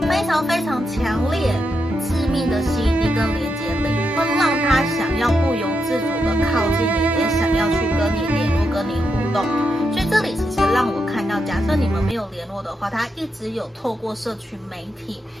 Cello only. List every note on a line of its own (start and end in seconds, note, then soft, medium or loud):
0.02 0.42 G3 medium
0.41 0.79 A3 medium
0.78 0.98 G3 medium
0.97 1.91 B3 medium
1.90 2.12 G3 medium
2.10 2.67 C4 medium
2.65 2.86 B3 medium
2.85 3.07 E4 medium
3.05 3.42 D4 medium
3.42 5.31 D4 loud
5.29 8.29 E4 loud
8.28 8.67 D4 medium
8.66 9.82 B3 medium
9.80 10.38 A3 medium
10.57 12.11 G3 medium